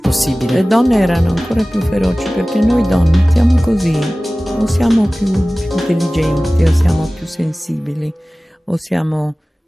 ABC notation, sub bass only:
X:1
M:4/4
L:1/16
Q:"Swing 16ths" 1/4=136
K:Fm
V:1 name="Sub bass" clef=bass
z2 F,,, z4 F,,,3 F,, z4 z | z2 B,,, z4 B,,,3 E,,6 | z2 F,,, z4 F,,,3 F,, z4 z | z2 B,,, z4 B,,,3 E,,4 F,,,2 |
z16 |]